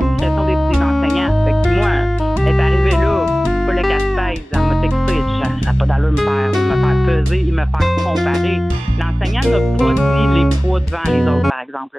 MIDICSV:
0, 0, Header, 1, 6, 480
1, 0, Start_track
1, 0, Key_signature, -4, "minor"
1, 0, Tempo, 543478
1, 163, Time_signature, 4, 2, 24, 8
1, 10159, End_track
2, 0, Start_track
2, 0, Title_t, "Tenor saxophone"
2, 0, Program_c, 0, 66
2, 14, Note_on_c, 0, 60, 60
2, 173, Note_on_c, 0, 63, 81
2, 186, Note_off_c, 0, 60, 0
2, 642, Note_on_c, 0, 61, 64
2, 655, Note_off_c, 0, 63, 0
2, 1132, Note_on_c, 0, 63, 72
2, 1145, Note_off_c, 0, 61, 0
2, 1449, Note_off_c, 0, 63, 0
2, 1455, Note_on_c, 0, 65, 77
2, 1896, Note_off_c, 0, 65, 0
2, 1939, Note_on_c, 0, 63, 74
2, 2097, Note_on_c, 0, 67, 87
2, 2111, Note_off_c, 0, 63, 0
2, 2587, Note_on_c, 0, 64, 71
2, 2600, Note_off_c, 0, 67, 0
2, 3059, Note_on_c, 0, 65, 79
2, 3072, Note_off_c, 0, 64, 0
2, 3372, Note_off_c, 0, 65, 0
2, 3387, Note_on_c, 0, 67, 75
2, 3822, Note_off_c, 0, 67, 0
2, 4020, Note_on_c, 0, 63, 75
2, 4311, Note_off_c, 0, 63, 0
2, 4340, Note_on_c, 0, 60, 61
2, 4934, Note_off_c, 0, 60, 0
2, 5458, Note_on_c, 0, 68, 74
2, 5750, Note_off_c, 0, 68, 0
2, 5778, Note_on_c, 0, 66, 73
2, 6373, Note_off_c, 0, 66, 0
2, 6901, Note_on_c, 0, 72, 80
2, 7192, Note_off_c, 0, 72, 0
2, 7218, Note_on_c, 0, 65, 67
2, 7734, Note_off_c, 0, 65, 0
2, 8339, Note_on_c, 0, 58, 63
2, 8630, Note_off_c, 0, 58, 0
2, 8659, Note_on_c, 0, 60, 81
2, 8820, Note_on_c, 0, 61, 84
2, 8833, Note_off_c, 0, 60, 0
2, 9290, Note_off_c, 0, 61, 0
2, 9775, Note_on_c, 0, 59, 68
2, 10068, Note_off_c, 0, 59, 0
2, 10100, Note_on_c, 0, 61, 84
2, 10159, Note_off_c, 0, 61, 0
2, 10159, End_track
3, 0, Start_track
3, 0, Title_t, "Trombone"
3, 0, Program_c, 1, 57
3, 8330, Note_on_c, 1, 46, 61
3, 8625, Note_off_c, 1, 46, 0
3, 8652, Note_on_c, 1, 48, 61
3, 8809, Note_on_c, 1, 49, 71
3, 8822, Note_off_c, 1, 48, 0
3, 9284, Note_off_c, 1, 49, 0
3, 9771, Note_on_c, 1, 47, 59
3, 10065, Note_off_c, 1, 47, 0
3, 10086, Note_on_c, 1, 49, 72
3, 10159, Note_off_c, 1, 49, 0
3, 10159, End_track
4, 0, Start_track
4, 0, Title_t, "Upright bass"
4, 0, Program_c, 2, 32
4, 4, Note_on_c, 2, 36, 61
4, 151, Note_off_c, 2, 36, 0
4, 164, Note_on_c, 2, 37, 73
4, 609, Note_off_c, 2, 37, 0
4, 645, Note_on_c, 2, 38, 58
4, 1090, Note_off_c, 2, 38, 0
4, 1127, Note_on_c, 2, 32, 70
4, 2048, Note_off_c, 2, 32, 0
4, 2085, Note_on_c, 2, 36, 73
4, 2687, Note_off_c, 2, 36, 0
4, 2726, Note_on_c, 2, 40, 53
4, 2872, Note_off_c, 2, 40, 0
4, 2882, Note_on_c, 2, 37, 66
4, 3030, Note_off_c, 2, 37, 0
4, 3041, Note_on_c, 2, 31, 75
4, 3808, Note_off_c, 2, 31, 0
4, 4000, Note_on_c, 2, 29, 78
4, 4605, Note_off_c, 2, 29, 0
4, 4642, Note_on_c, 2, 32, 49
4, 4790, Note_off_c, 2, 32, 0
4, 4799, Note_on_c, 2, 28, 70
4, 4949, Note_off_c, 2, 28, 0
4, 4960, Note_on_c, 2, 36, 78
4, 5407, Note_off_c, 2, 36, 0
4, 5437, Note_on_c, 2, 43, 62
4, 5885, Note_off_c, 2, 43, 0
4, 5922, Note_on_c, 2, 36, 73
4, 6846, Note_off_c, 2, 36, 0
4, 6884, Note_on_c, 2, 41, 78
4, 7649, Note_off_c, 2, 41, 0
4, 7686, Note_on_c, 2, 35, 56
4, 7832, Note_off_c, 2, 35, 0
4, 7840, Note_on_c, 2, 34, 78
4, 8765, Note_off_c, 2, 34, 0
4, 8798, Note_on_c, 2, 37, 87
4, 9565, Note_off_c, 2, 37, 0
4, 9755, Note_on_c, 2, 41, 84
4, 10159, Note_off_c, 2, 41, 0
4, 10159, End_track
5, 0, Start_track
5, 0, Title_t, "Muted upright bass strokes"
5, 3845, Note_on_c, 9, 29, 33
5, 3933, Note_off_c, 9, 29, 0
5, 9604, Note_on_c, 9, 29, 38
5, 9692, Note_off_c, 9, 29, 0
5, 10159, End_track
6, 0, Start_track
6, 0, Title_t, "Drums"
6, 4, Note_on_c, 9, 48, 62
6, 92, Note_off_c, 9, 48, 0
6, 163, Note_on_c, 9, 36, 68
6, 165, Note_on_c, 9, 51, 58
6, 251, Note_off_c, 9, 36, 0
6, 253, Note_off_c, 9, 51, 0
6, 648, Note_on_c, 9, 44, 54
6, 648, Note_on_c, 9, 51, 53
6, 737, Note_off_c, 9, 44, 0
6, 737, Note_off_c, 9, 51, 0
6, 969, Note_on_c, 9, 51, 63
6, 1057, Note_off_c, 9, 51, 0
6, 1445, Note_on_c, 9, 36, 74
6, 1446, Note_on_c, 9, 51, 64
6, 1534, Note_off_c, 9, 36, 0
6, 1535, Note_off_c, 9, 51, 0
6, 1605, Note_on_c, 9, 44, 48
6, 1693, Note_off_c, 9, 44, 0
6, 1927, Note_on_c, 9, 51, 34
6, 2016, Note_off_c, 9, 51, 0
6, 2089, Note_on_c, 9, 51, 51
6, 2178, Note_off_c, 9, 51, 0
6, 2569, Note_on_c, 9, 44, 52
6, 2569, Note_on_c, 9, 51, 60
6, 2657, Note_off_c, 9, 44, 0
6, 2657, Note_off_c, 9, 51, 0
6, 2892, Note_on_c, 9, 51, 41
6, 2980, Note_off_c, 9, 51, 0
6, 3048, Note_on_c, 9, 51, 54
6, 3137, Note_off_c, 9, 51, 0
6, 3528, Note_on_c, 9, 44, 49
6, 3528, Note_on_c, 9, 51, 50
6, 3617, Note_off_c, 9, 44, 0
6, 3617, Note_off_c, 9, 51, 0
6, 3849, Note_on_c, 9, 51, 39
6, 3938, Note_off_c, 9, 51, 0
6, 4007, Note_on_c, 9, 51, 56
6, 4095, Note_off_c, 9, 51, 0
6, 4332, Note_on_c, 9, 51, 34
6, 4420, Note_off_c, 9, 51, 0
6, 4484, Note_on_c, 9, 44, 47
6, 4484, Note_on_c, 9, 51, 58
6, 4572, Note_off_c, 9, 44, 0
6, 4572, Note_off_c, 9, 51, 0
6, 4810, Note_on_c, 9, 51, 43
6, 4898, Note_off_c, 9, 51, 0
6, 4969, Note_on_c, 9, 51, 57
6, 5058, Note_off_c, 9, 51, 0
6, 5448, Note_on_c, 9, 44, 49
6, 5448, Note_on_c, 9, 51, 50
6, 5536, Note_off_c, 9, 44, 0
6, 5536, Note_off_c, 9, 51, 0
6, 5767, Note_on_c, 9, 38, 58
6, 5769, Note_on_c, 9, 51, 62
6, 5855, Note_off_c, 9, 38, 0
6, 5857, Note_off_c, 9, 51, 0
6, 6409, Note_on_c, 9, 44, 53
6, 6409, Note_on_c, 9, 51, 56
6, 6498, Note_off_c, 9, 44, 0
6, 6498, Note_off_c, 9, 51, 0
6, 6884, Note_on_c, 9, 38, 38
6, 6973, Note_off_c, 9, 38, 0
6, 7040, Note_on_c, 9, 38, 48
6, 7129, Note_off_c, 9, 38, 0
6, 7197, Note_on_c, 9, 38, 62
6, 7285, Note_off_c, 9, 38, 0
6, 7359, Note_on_c, 9, 38, 47
6, 7361, Note_on_c, 9, 44, 58
6, 7448, Note_off_c, 9, 38, 0
6, 7449, Note_off_c, 9, 44, 0
6, 7685, Note_on_c, 9, 49, 62
6, 7686, Note_on_c, 9, 36, 62
6, 7773, Note_off_c, 9, 49, 0
6, 7774, Note_off_c, 9, 36, 0
6, 8163, Note_on_c, 9, 38, 31
6, 8251, Note_off_c, 9, 38, 0
6, 8321, Note_on_c, 9, 44, 61
6, 8321, Note_on_c, 9, 51, 71
6, 8409, Note_off_c, 9, 44, 0
6, 8409, Note_off_c, 9, 51, 0
6, 8645, Note_on_c, 9, 51, 51
6, 8733, Note_off_c, 9, 51, 0
6, 8801, Note_on_c, 9, 51, 63
6, 8889, Note_off_c, 9, 51, 0
6, 9281, Note_on_c, 9, 38, 36
6, 9283, Note_on_c, 9, 44, 50
6, 9283, Note_on_c, 9, 51, 66
6, 9370, Note_off_c, 9, 38, 0
6, 9371, Note_off_c, 9, 44, 0
6, 9371, Note_off_c, 9, 51, 0
6, 9603, Note_on_c, 9, 36, 55
6, 9608, Note_on_c, 9, 51, 43
6, 9691, Note_off_c, 9, 36, 0
6, 9696, Note_off_c, 9, 51, 0
6, 9763, Note_on_c, 9, 51, 62
6, 9851, Note_off_c, 9, 51, 0
6, 10159, End_track
0, 0, End_of_file